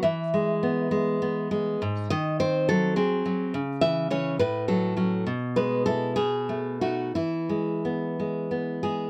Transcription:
\new Staff \with { instrumentName = "Nylon-string guitar" } { \time 6/8 \key e \major \tempo 4. = 68 << { e''2~ e''8 r8 | r8 dis''8 bis'8 a'8 gis'4 | r8 e''8 cis''8 b'8 a'4 | r8 b'8 a'8 gis'4 fis'8 |
e'2~ e'8 gis'8 | } \\ { e8 gis8 b8 gis8 b8 gis8 | gis,8 dis8 bis8 fis8 bis8 fis8 | cis8 e8 <e cis'>8 a,8 fis8 <fis cis'>8 | b,8 gis8 <gis e'>8 b,8 a8 <a dis'>8 |
e8 gis8 b8 gis8 b8 gis8 | } >> }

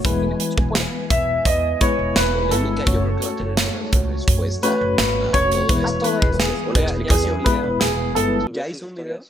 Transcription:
<<
  \new Staff \with { instrumentName = "Grand piano" } { \time 4/4 \key e \major \tempo 4 = 85 r4. e''8 dis''8 cis''8 b'8 a'8~ | a'4. r4 b'4 cis''8~ | cis''8 b'8 gis'4 gis'8 b'8 gis'8 a'8 | }
  \new Staff \with { instrumentName = "Analog polysynth" } { \time 4/4 \key e \major <b b' gis''>1 | <a fis' cis''>1 | <b e' b'>1 | }
  \new Staff \with { instrumentName = "FM electric piano" } { \time 4/4 \key e \major <e gis b e' b'>4. r4 <gis b e' b'>4 <gis b e' b'>8 | <a cis' fis' cis''>4. r4 <a cis' fis' cis''>4 <a cis' fis' cis''>8 | <e gis b e' b'>4. r4 <gis b e' b'>4 <gis b e' b'>8 | }
  \new Staff \with { instrumentName = "Upright bass" } { \clef bass \time 4/4 \key e \major e,,8 r16 e,,8 r16 e,,8 e,8 r16 e,,16 e,,8 g,,8 | fis,,8 r16 fis,,8 r16 cis,8 fis,8 r16 fis,,16 gis,,8 f,,8 | e,,8 r16 e,,8 r16 e,,8 e,8 r16 e,,16 e,,8 g,,8 | }
  \new DrumStaff \with { instrumentName = "Drums" } \drummode { \time 4/4 <hh bd>8 hh16 bd16 <hh sn>8 <hh bd>8 <hh bd>8 <hh bd>8 <hh sn>8 hh8 | <hh bd>8 hh8 <hh sn>8 <hh bd>8 <hh bd>8 hh8 <hh sn>8 <hh bd>16 hh16 | <hh bd>8 hh16 bd16 <hh sn>8 <hh bd>8 <hh bd>8 <hh bd>8 <hh sn>8 hh8 | }
>>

